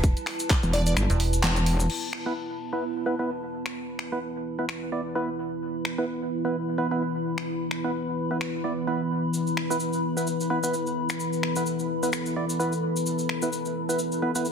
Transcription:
0.00 0.15 E1 medium
0.00 1.86 B3 medium
0.00 1.86 E4 medium
0.00 1.89 E4 medium
0.00 1.88 G4 medium
0.00 1.90 B4 medium
0.00 3.32 A5 medium
0.00 kick loud
0.00 closed hi-hat medium
0.00 cabasa medium
0.17 closed hi-hat soft
0.17 cabasa soft
0.27 finger snap medium
0.27 clap soft
0.27 open hi-hat loud
0.39 closed hi-hat medium
0.39 cabasa medium
0.50 kick loud
0.50 clap loud
0.50 closed hi-hat medium
0.50 cabasa medium
0.63 0.95 E1 loud
0.63 closed hi-hat soft
0.63 cabasa soft
0.73 0.82 D5 medium
0.73 open hi-hat medium
0.86 0.93 D5 medium
0.86 closed hi-hat medium
0.86 cabasa medium
0.97 1.08 G1 loud
0.97 finger snap medium
0.97 closed hi-hat medium
0.97 cabasa medium
1.10 1.42 E1 loud
1.10 closed hi-hat soft
1.10 cabasa soft
1.20 open hi-hat loud
1.33 closed hi-hat soft
1.33 cabasa medium
1.43 1.88 E1 loud
1.43 clap loud
1.43 closed hi-hat medium
1.43 cabasa medium
1.56 closed hi-hat soft
1.56 cabasa soft
1.66 open hi-hat medium
1.80 cabasa medium
1.90 14.51 E3 medium
1.90 14.51 B3 medium
1.90 14.51 E4 medium
1.90 9.30 B4 medium
1.90 5.61 E5 medium
1.90 crash medium
2.13 finger snap medium
2.26 2.33 B3 medium
2.26 2.33 E4 medium
2.26 2.33 B4 loud
2.31 14.51 B4 medium
2.73 2.84 B3 medium
2.73 2.84 E4 medium
2.73 2.84 B4 medium
3.06 3.15 B3 medium
3.06 3.15 E4 medium
3.06 3.15 B4 loud
3.19 3.30 B3 medium
3.19 3.30 E4 medium
3.19 3.30 B4 medium
3.33 14.51 B5 medium
3.66 finger snap medium
3.99 finger snap medium
4.12 4.19 B3 medium
4.12 4.19 E4 medium
4.12 4.19 B4 loud
4.59 4.65 B3 medium
4.59 4.65 E4 medium
4.59 4.65 B4 medium
4.69 finger snap medium
4.92 5.01 B3 medium
4.92 5.01 E4 medium
4.92 5.01 D5 medium
5.15 5.29 B3 medium
5.15 5.29 E4 medium
5.15 5.29 B4 loud
5.62 9.33 D5 medium
5.85 finger snap medium
5.98 6.05 B3 medium
5.98 6.05 E4 medium
5.98 6.05 B4 loud
6.45 6.56 B3 medium
6.45 6.56 E4 medium
6.45 6.56 B4 medium
6.78 6.87 B3 medium
6.78 6.87 E4 medium
6.78 6.87 B4 loud
6.91 7.02 B3 medium
6.91 7.02 E4 medium
6.91 7.02 B4 medium
7.38 finger snap medium
7.71 finger snap medium
7.84 7.91 B3 medium
7.84 7.91 E4 medium
7.84 7.91 B4 loud
8.31 8.38 B3 medium
8.31 8.38 E4 medium
8.31 8.38 B4 medium
8.41 finger snap medium
8.64 8.73 B3 medium
8.64 8.73 E4 medium
8.64 8.73 D5 medium
8.87 9.01 B3 medium
8.87 9.01 E4 medium
8.87 9.01 B4 loud
9.34 14.51 A4 medium
9.34 13.05 E5 medium
9.34 cabasa medium
9.47 cabasa soft
9.57 finger snap medium
9.70 9.77 B3 medium
9.70 9.77 E4 medium
9.70 9.77 B4 loud
9.70 cabasa medium
9.80 cabasa medium
9.93 cabasa soft
10.17 10.28 B3 medium
10.17 10.28 E4 medium
10.17 10.28 B4 medium
10.17 cabasa medium
10.27 cabasa medium
10.40 cabasa soft
10.50 10.59 B3 loud
10.50 10.59 E4 medium
10.50 10.59 B4 loud
10.63 10.74 B3 medium
10.63 10.74 E4 medium
10.63 10.74 B4 medium
10.63 cabasa medium
10.74 cabasa medium
10.87 cabasa soft
11.09 finger snap medium
11.09 cabasa medium
11.20 cabasa medium
11.33 cabasa soft
11.43 finger snap medium
11.56 11.63 B3 medium
11.56 11.63 E4 medium
11.56 11.63 B4 loud
11.56 cabasa medium
11.66 cabasa medium
11.79 cabasa soft
12.03 12.10 B3 medium
12.03 12.10 E4 medium
12.03 12.10 B4 medium
12.03 cabasa medium
12.13 finger snap medium
12.13 cabasa medium
12.26 cabasa soft
12.36 12.45 B3 medium
12.36 12.45 E4 medium
12.36 12.45 D5 medium
12.50 cabasa medium
12.60 12.73 B3 medium
12.60 12.73 E4 medium
12.60 12.73 B4 loud
12.60 cabasa medium
12.72 cabasa soft
12.96 cabasa medium
13.06 14.51 A5 medium
13.06 cabasa medium
13.18 cabasa soft
13.29 finger snap medium
13.42 13.49 B3 medium
13.42 13.49 E4 medium
13.42 13.49 B4 loud
13.42 cabasa medium
13.53 cabasa medium
13.65 cabasa soft
13.89 14.00 B3 medium
13.89 14.00 E4 medium
13.89 14.00 B4 medium
13.89 cabasa medium
13.99 cabasa medium
14.12 cabasa soft
14.22 14.31 B3 loud
14.22 14.31 E4 medium
14.22 14.31 B4 loud
14.35 14.47 B3 medium
14.35 14.47 E4 medium
14.35 14.47 B4 medium
14.35 cabasa medium
14.45 cabasa medium

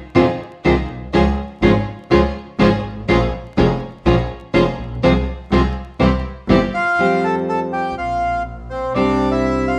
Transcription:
0.15 0.36 F2 medium
0.15 0.24 C3 medium
0.15 0.24 D#3 medium
0.15 0.24 G#3 medium
0.15 0.25 C4 medium
0.15 0.36 D#4 medium
0.15 0.25 F4 loud
0.15 0.36 F4 medium
0.15 0.36 G#4 medium
0.64 0.85 C2 medium
0.64 0.74 C3 medium
0.64 0.73 D#3 medium
0.64 0.74 G#3 medium
0.64 0.74 C4 loud
0.64 0.85 D#4 medium
0.64 0.85 F4 medium
0.64 0.74 F4 loud
0.64 0.85 G#4 medium
0.89 1.12 B1 medium
1.13 1.33 C#2 loud
1.13 1.22 C#3 medium
1.13 1.22 F3 medium
1.13 1.23 G#3 medium
1.13 1.34 C#4 medium
1.13 1.23 C#4 medium
1.13 1.34 F4 medium
1.13 1.23 F4 medium
1.13 1.34 G#4 medium
1.62 1.82 G#1 loud
1.62 1.71 C#3 medium
1.62 1.71 F3 medium
1.62 1.71 G#3 medium
1.62 1.83 C#4 medium
1.62 1.71 C#4 loud
1.62 1.83 F4 medium
1.62 1.71 F4 medium
1.62 1.83 G#4 medium
2.10 2.31 C#2 medium
2.10 2.19 C#3 medium
2.10 2.19 F3 loud
2.10 2.20 G#3 medium
2.10 2.31 C#4 medium
2.10 2.20 C#4 medium
2.10 2.20 F4 loud
2.10 2.32 F4 medium
2.10 2.31 G#4 medium
2.59 2.79 G#1 loud
2.59 2.68 C#3 loud
2.59 2.68 F3 medium
2.59 2.68 G#3 loud
2.59 2.68 C#4 loud
2.59 2.80 C#4 medium
2.59 2.69 F4 loud
2.59 2.80 F4 medium
2.59 2.80 G#4 loud
2.84 3.07 G#1 medium
3.08 3.28 A#1 loud
3.08 3.17 F3 medium
3.08 3.17 G#3 loud
3.08 3.29 A#3 medium
3.08 3.17 C#4 medium
3.08 3.29 C#4 medium
3.08 3.17 F4 loud
3.08 3.29 G#4 medium
3.57 3.77 F1 loud
3.57 3.66 F3 medium
3.57 3.66 G#3 medium
3.57 3.77 A#3 medium
3.57 3.66 C#4 medium
3.57 3.77 C#4 medium
3.57 3.66 F4 medium
3.57 3.77 G#4 medium
4.05 4.25 A#1 loud
4.05 4.14 F3 medium
4.05 4.15 G#3 medium
4.05 4.26 A#3 medium
4.05 4.26 C#4 medium
4.05 4.15 C#4 medium
4.05 4.15 F4 medium
4.05 4.26 G#4 medium
4.54 4.74 F1 medium
4.54 4.63 F3 medium
4.54 4.63 G#3 medium
4.54 4.74 A#3 medium
4.54 4.63 C#4 medium
4.54 4.74 C#4 medium
4.54 4.63 F4 loud
4.54 4.75 G#4 medium
4.79 5.01 A#1 medium
5.01 5.22 C2 medium
5.01 5.12 C3 medium
5.01 5.12 F3 loud
5.01 5.12 G#3 loud
5.01 5.23 C4 medium
5.01 5.12 C4 medium
5.01 5.23 F4 medium
5.01 5.12 F4 loud
5.01 5.23 G#4 medium
5.51 5.71 C2 medium
5.51 5.60 C3 medium
5.51 5.60 F3 medium
5.51 5.60 G#3 medium
5.51 5.72 C4 medium
5.51 5.61 C4 medium
5.51 5.72 F4 medium
5.51 5.61 F4 medium
5.51 5.72 G#4 medium
6.00 6.20 C2 loud
6.00 6.09 C3 medium
6.00 6.09 E3 medium
6.00 6.09 G3 medium
6.00 6.09 C4 medium
6.00 6.21 C4 medium
6.00 6.09 E4 medium
6.00 6.21 E4 medium
6.00 6.21 G4 medium
6.48 6.69 G1 loud
6.48 6.58 C3 medium
6.48 6.58 E3 medium
6.48 6.58 G3 medium
6.48 6.70 C4 medium
6.48 6.58 C4 medium
6.48 6.70 E4 medium
6.48 6.59 E4 loud
6.48 6.70 G4 medium
6.74 7.20 F4 medium
6.74 7.24 F5 medium
6.97 7.91 F2 medium
6.97 7.95 F3 medium
6.97 7.96 G3 medium
6.97 8.46 C4 medium
6.97 7.96 G4 medium
7.24 7.36 A4 medium
7.24 7.35 A5 medium
7.49 7.60 A4 medium
7.49 7.60 A5 medium
7.73 7.95 G4 medium
7.73 7.95 G5 medium
7.97 8.90 A#1 medium
7.97 8.43 F4 soft
7.97 8.43 F5 medium
8.70 8.93 C4 soft
8.70 8.93 C5 medium
8.94 9.79 C2 medium
8.94 9.79 C3 medium
8.94 9.79 G3 medium
8.94 9.79 C4 medium
8.94 9.29 D4 medium
8.94 9.79 D4 medium
8.94 9.79 G4 medium
8.94 9.32 D5 medium
9.31 9.66 E4 medium
9.31 9.69 E5 medium
9.68 9.79 F4 soft
9.68 9.79 F5 medium

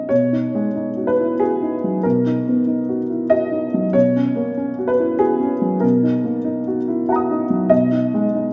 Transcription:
0.00 0.10 B2 soft
0.00 0.13 F#3 soft
0.00 0.13 C#4 soft
0.00 0.12 D#4 soft
0.00 0.12 A#4 medium
0.00 0.12 D#5 medium
0.09 2.01 B2 soft
0.09 1.07 C#5 medium
0.33 0.67 D#4 soft
0.55 0.89 G#3 soft
0.75 1.10 D#4 soft
0.97 1.32 F#4 soft
1.07 1.40 B4 medium
1.20 1.41 E4 soft
1.40 1.75 F#4 soft
1.40 2.04 G#4 medium
1.62 1.96 D#4 soft
1.84 2.05 F#3 soft
2.03 3.91 B2 soft
2.03 2.99 A#4 medium
2.26 2.60 D#4 soft
2.48 2.81 B3 soft
2.67 3.01 D#4 soft
2.89 3.22 F#4 soft
3.10 3.31 E4 soft
3.30 3.65 F#4 soft
3.30 3.94 D#5 medium
3.52 3.86 D#4 soft
3.74 3.95 F#3 soft
3.93 5.79 B2 soft
3.93 4.89 C#5 medium
4.16 4.50 C#4 soft
4.36 4.70 A#3 soft
4.57 4.91 C#4 soft
4.79 5.12 F#4 soft
4.88 5.20 B4 medium
5.00 5.21 E4 soft
5.19 5.54 F#4 soft
5.19 5.82 G#4 medium
5.40 5.74 C#4 soft
5.62 5.83 F#3 soft
5.80 7.67 B2 medium
5.80 6.76 A#4 medium
6.03 6.37 D#4 soft
6.24 6.58 A#3 soft
6.44 6.79 D#4 soft
6.68 7.01 F#4 soft
6.88 7.09 E4 soft
7.09 7.42 F#4 soft
7.09 7.67 F#5 soft
7.09 7.69 A#5 soft
7.16 7.71 D#6 soft
7.31 7.64 D#4 soft
7.50 7.71 F#3 soft
7.70 8.53 B2 medium
7.70 8.53 D#5 medium
7.92 8.25 D#4 soft
8.14 8.47 G#3 soft
8.34 8.53 D#4 soft

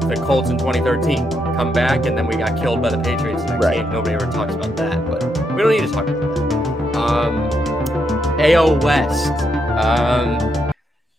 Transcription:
0.00 5.32 E2 medium
0.00 5.35 E3 medium
0.00 0.09 E3 loud
0.00 10.72 D4 medium
0.00 6.81 G4 medium
0.00 0.15 D5 loud
0.00 6.59 D5 medium
0.00 6.10 G5 medium
0.00 closed hi-hat soft
0.16 0.24 E2 medium
0.16 0.56 D5 loud
0.16 closed hi-hat medium
0.31 0.35 E3 loud
0.45 0.56 B2 medium
0.59 0.71 E2 medium
0.59 closed hi-hat soft
0.73 0.81 E2 loud
0.73 1.04 B4 loud
0.73 closed hi-hat medium
0.88 0.96 D3 medium
1.02 1.10 E3 medium
1.02 1.31 E5 loud
1.02 high conga medium
1.17 1.24 B2 medium
1.17 closed hi-hat medium
1.31 1.39 E2 medium
1.31 1.91 D5 loud
1.31 closed hi-hat medium
1.45 1.50 E3 medium
1.60 1.65 E2 loud
1.74 1.86 E2 medium
1.74 closed hi-hat soft
1.74 high conga medium
1.89 2.00 B2 loud
1.89 2.20 C5 medium
1.89 closed hi-hat medium
2.03 2.11 D3 medium
2.03 closed hi-hat soft
2.18 2.25 E2 medium
2.18 2.48 G5 loud
2.32 2.40 E3 medium
2.32 closed hi-hat medium
2.47 2.54 E2 medium
2.47 2.77 F5 loud
2.47 closed hi-hat medium
2.61 2.66 E3 loud
2.75 2.87 B2 medium
2.75 3.04 E5 medium
2.90 3.01 E2 medium
2.90 closed hi-hat medium
3.04 3.12 E2 loud
3.04 3.31 D5 loud
3.04 closed hi-hat medium
3.19 3.26 D3 medium
3.19 closed hi-hat soft
3.33 3.41 E3 medium
3.33 3.64 F5 loud
3.33 high conga medium
3.48 3.55 B2 medium
3.48 closed hi-hat medium
3.62 3.70 E2 medium
3.62 4.21 E5 loud
3.62 closed hi-hat medium
3.77 3.81 E3 loud
3.91 3.95 E2 loud
4.05 4.17 E2 medium
4.05 closed hi-hat soft
4.05 high conga medium
4.20 4.31 B2 loud
4.20 4.50 D5 medium
4.20 closed hi-hat medium
4.34 4.42 D3 medium
4.34 closed hi-hat soft
4.34 high conga medium
4.49 4.56 G3 medium
4.49 4.79 A4 medium
4.63 4.71 A2 medium
4.63 closed hi-hat medium
4.77 4.89 E3 medium
4.77 5.08 B4 medium
4.77 closed hi-hat medium
4.92 4.99 E2 medium
5.06 5.14 E2 medium
5.06 5.35 C5 medium
5.21 5.28 B2 medium
5.21 closed hi-hat soft
5.35 5.43 D2 loud
5.35 10.72 D2 medium
5.35 10.72 D3 medium
5.35 5.94 D5 loud
5.35 closed hi-hat medium
5.49 5.57 C3 medium
5.64 5.71 D3 medium
5.64 high conga medium
5.78 5.86 A2 medium
5.78 closed hi-hat soft
5.93 6.00 D2 medium
5.93 6.52 B4 medium
5.93 closed hi-hat medium
6.07 6.12 D3 medium
6.22 6.26 D2 loud
6.22 10.72 F4 medium
6.36 6.47 D2 medium
6.36 10.72 A4 medium
6.36 closed hi-hat soft
6.36 high conga medium
6.50 6.62 A2 loud
6.50 6.79 A4 medium
6.50 closed hi-hat medium
6.65 6.72 C3 medium
6.65 closed hi-hat soft
6.77 6.87 D2 medium
6.77 7.06 A4 medium
6.77 10.72 A5 medium
6.93 7.01 D3 loud
6.93 closed hi-hat soft
7.08 7.16 D2 medium
7.08 7.39 B4 medium
7.08 closed hi-hat medium
7.22 7.27 D3 loud
7.37 7.48 A2 medium
7.37 7.96 C5 loud
7.51 7.63 D2 medium
7.51 closed hi-hat soft
7.66 7.73 D2 loud
7.66 closed hi-hat medium
7.80 7.88 C3 medium
7.95 8.02 D3 medium
7.95 8.54 B4 loud
7.95 high conga medium
8.09 8.17 A2 medium
8.09 closed hi-hat soft
8.24 8.31 D2 medium
8.24 closed hi-hat medium
8.38 8.43 D3 loud
8.52 8.57 D2 loud
8.52 8.83 C5 medium
8.67 8.78 D2 medium
8.67 closed hi-hat soft
8.67 high conga medium
8.81 8.93 A2 loud
8.81 9.12 B4 medium
8.81 closed hi-hat medium
8.96 9.03 C3 medium
8.96 closed hi-hat soft
8.96 high conga soft
9.10 9.18 D2 medium
9.10 9.41 A5 medium
9.24 9.32 D3 loud
9.24 closed hi-hat soft
9.39 9.47 D2 medium
9.39 9.70 G5 loud
9.39 closed hi-hat medium
9.53 9.58 D3 loud
9.68 9.79 A2 medium
9.68 9.99 F5 medium
9.82 9.94 D2 medium
9.82 closed hi-hat soft
9.97 10.04 D2 loud
9.97 10.27 E5 medium
9.97 closed hi-hat medium
10.11 10.19 C3 medium
10.25 10.33 D3 medium
10.25 10.56 A5 medium
10.25 high conga medium
10.40 10.48 A2 medium
10.40 closed hi-hat soft
10.54 10.62 D2 medium
10.54 10.72 G5 medium
10.54 closed hi-hat medium
10.69 10.72 D3 loud

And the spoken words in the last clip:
the Colts in 2013. Come back, and then we got killed by the Patriots the next right. game. Nobody ever talks about that, but we don't need to talk about that. Um, AL West. Um,